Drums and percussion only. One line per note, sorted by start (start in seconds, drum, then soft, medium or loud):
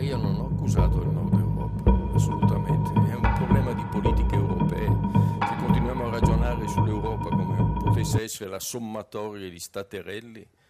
0.12 taiko low-mid medium
0.12 taiko mid medium
0.12 high woodblock soft
0.23 taiko low-mid medium
0.23 taiko mid medium
0.23 taiko high medium
0.23 high woodblock soft
0.51 taiko low-mid medium
0.51 taiko mid medium
0.67 taiko low-mid medium
0.67 taiko mid medium
0.67 taiko high soft
0.77 taiko medium
0.77 taiko low-mid medium
0.77 taiko mid medium
0.77 taiko high medium
0.77 high woodblock soft
0.95 taiko low-mid medium
0.95 taiko mid medium
1.05 taiko low-mid medium
1.05 taiko mid medium
1.22 taiko high soft
1.32 taiko low-mid medium
1.32 taiko mid medium
1.32 taiko high medium
1.32 high woodblock soft
1.61 high woodblock soft
1.77 taiko high soft
1.87 taiko loud
1.87 taiko high medium
1.87 high woodblock medium
2.14 taiko low-mid medium
2.14 taiko mid medium
2.14 high woodblock soft
2.31 taiko high medium
2.31 high woodblock soft
2.42 taiko low-mid medium
2.42 taiko mid medium
2.42 taiko high medium
2.42 high woodblock medium
2.69 taiko low-mid loud
2.69 taiko mid loud
2.69 high woodblock soft
2.85 taiko high medium
2.85 high woodblock soft
2.96 taiko low-mid loud
2.96 taiko mid medium
2.96 taiko high medium
2.96 high woodblock medium
3.23 taiko rim medium
3.23 taiko medium
3.23 taiko high soft
3.23 high woodblock soft
3.40 taiko high medium
3.40 high woodblock soft
3.51 taiko medium
3.51 taiko low-mid medium
3.51 taiko mid medium
3.51 taiko high medium
3.51 high woodblock medium
3.78 high woodblock soft
3.95 taiko high soft
3.95 high woodblock soft
4.05 taiko loud
4.05 taiko high medium
4.05 high woodblock medium
4.33 taiko low-mid loud
4.33 taiko mid medium
4.33 high woodblock soft
4.49 taiko high medium
4.49 high woodblock soft
4.60 taiko low-mid medium
4.60 taiko mid medium
4.60 taiko high medium
4.60 high woodblock medium
4.87 taiko low-mid loud
4.87 taiko mid loud
4.87 high woodblock soft
5.04 taiko high medium
5.04 high woodblock soft
5.15 taiko low-mid medium
5.15 taiko mid loud
5.15 taiko high medium
5.15 high woodblock medium
5.41 taiko rim medium
5.41 taiko high soft
5.41 high woodblock soft
5.58 taiko high medium
5.58 high woodblock soft
5.68 taiko medium
5.68 taiko low-mid medium
5.68 taiko mid medium
5.68 taiko high medium
5.68 high woodblock medium
5.97 high woodblock soft
6.12 taiko high medium
6.12 high woodblock soft
6.22 taiko loud
6.22 taiko low-mid medium
6.22 taiko mid medium
6.22 taiko high medium
6.22 high woodblock medium
6.51 high woodblock soft
6.67 taiko high medium
6.67 high woodblock soft
6.77 taiko low-mid loud
6.77 taiko mid medium
6.77 taiko high medium
6.77 high woodblock medium
7.06 high woodblock soft
7.21 taiko high medium
7.21 high woodblock soft
7.32 taiko low-mid medium
7.32 taiko mid medium
7.32 taiko high medium
7.32 high woodblock medium
7.48 taiko low-mid medium
7.48 taiko mid medium
7.59 taiko medium
7.59 taiko low-mid loud
7.59 taiko mid medium
7.59 taiko high soft
7.59 high woodblock soft
7.76 taiko high medium
7.76 high woodblock soft
7.85 taiko medium
7.85 taiko low-mid medium
7.85 taiko mid medium
7.85 taiko high medium
7.85 high woodblock medium
8.13 taiko low-mid loud
8.13 taiko mid loud
8.13 high woodblock soft